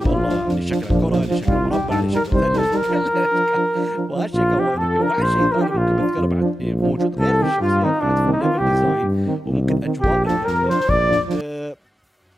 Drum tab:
SD |--o-o-oo--oooo|--o-o-oo--oooo|--------------|--------------|
BD |o-------o-----|o-------o-----|--------------|--------------|

SD |--------------|--------------|--------------|--o-o-oo--o-o-|
BD |--------------|--------------|--------------|o-------o-----|